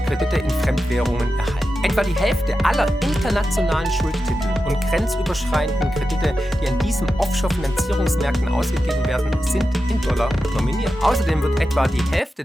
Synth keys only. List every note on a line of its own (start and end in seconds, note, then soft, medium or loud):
0.00 0.22 F#5 loud
0.20 0.73 D#5 loud
1.88 2.01 A4 medium
2.16 2.75 C#5 loud
2.72 3.12 D5 loud
3.57 3.86 E5 medium
3.85 4.37 A5 loud
4.41 5.21 E5 medium
5.53 5.82 C#5 medium
5.81 6.39 F#5 loud
6.37 7.46 C#5 medium
7.77 8.93 B4 medium
8.89 9.70 D#5 loud
10.85 11.12 A4 medium
11.14 11.26 C#5 loud
11.42 11.94 G#4 medium